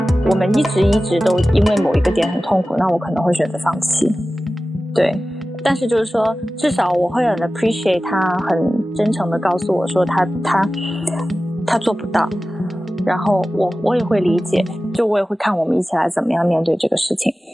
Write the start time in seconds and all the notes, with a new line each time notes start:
Already playing: C#3 A3 G#4 B4
0.09 B3, kick, closed hi-hat
0.26 A3
0.31 closed hi-hat
0.54 G#3, closed hi-hat
0.65 snare
0.82 B3, kick
0.93 A3, closed hi-hat, claves
1.10 B3
1.21 A3, closed hi-hat
1.27 closed hi-hat
1.30 closed hi-hat
1.38 kick, claves
1.41 kick
1.43 kick, closed hi-hat
1.46 kick
1.49 A4, kick
1.53 kick
1.57 kick
1.62 kick
1.66 snare, closed hi-hat, claves
1.77 C#4, cross-stick, closed hi-hat
1.94 B3, kick, cross-stick
2.05 A3, cross-stick, closed hi-hat
2.22 C#4, cross-stick, closed hi-hat, claves
2.33 D#3 B3 A4, closed hi-hat
2.50 A3
2.78 F#3, closed hi-hat
2.89 closed hi-hat
3.06 B3
3.17 A3, closed hi-hat
3.34 B3, closed hi-hat
3.45 A3, closed hi-hat
3.73 F#3, closed hi-hat
3.91 closed hi-hat
3.93 closed hi-hat
3.96 closed hi-hat
3.99 B3, closed hi-hat
4.01 closed hi-hat
4.06 closed hi-hat
4.10 closed hi-hat
4.14 closed hi-hat
4.18 A3
4.29 B3
4.38 closed hi-hat
4.46 A3, closed hi-hat
4.57 B4, closed hi-hat
4.75 F#3
5.03 B3
5.13 A3, closed hi-hat
5.31 B3
5.41 A3, closed hi-hat
5.59 closed hi-hat
5.69 F#3, closed hi-hat
5.97 B3, closed hi-hat
6.15 A3
6.25 closed hi-hat
6.43 A3
6.48 closed hi-hat
6.71 F#3, closed hi-hat
6.73 closed hi-hat
6.76 closed hi-hat
6.79 E3 D#4 G#4, closed hi-hat
6.81 closed hi-hat
6.86 closed hi-hat
6.90 closed hi-hat
6.95 closed hi-hat
6.99 D#4
7.09 B3
7.27 D#4
7.37 B3, closed hi-hat
7.65 G#3, closed hi-hat
7.83 closed hi-hat
7.94 D#4, closed hi-hat
8.11 B3
8.22 D#4, closed hi-hat
8.26 closed hi-hat
8.30 closed hi-hat
8.35 closed hi-hat
8.39 B3, closed hi-hat
8.42 closed hi-hat
8.44 closed hi-hat
8.47 closed hi-hat
8.50 closed hi-hat
8.67 G#3
8.95 D#4
9.05 B3 C#4, closed hi-hat
9.23 D#4
9.34 B3
9.51 closed hi-hat
9.62 G#3, closed hi-hat
9.90 D#4, closed hi-hat
10.07 B3, closed hi-hat
10.18 D#4, closed hi-hat
10.35 B3
10.46 E4, closed hi-hat
10.63 D#4, closed hi-hat
10.74 closed hi-hat
10.91 E4
11.02 E4
11.19 B4, closed hi-hat
11.30 G#3 A3 F#4 G#4, closed hi-hat
11.58 F#3
11.75 closed hi-hat
11.86 A3, closed hi-hat
12.04 F#3
12.14 A3, closed hi-hat
12.31 G#3, closed hi-hat
12.42 closed hi-hat
12.60 F#3
12.70 closed hi-hat
12.88 A3, closed hi-hat
12.98 F#3, closed hi-hat
13.16 A3
13.26 G#3, closed hi-hat
13.44 closed hi-hat
13.54 F#3
13.72 closed hi-hat
13.82 A3
14.00 F#3, closed hi-hat
14.10 A3
14.28 G#3
14.38 closed hi-hat
14.56 F#3, closed hi-hat
14.66 closed hi-hat
14.84 A3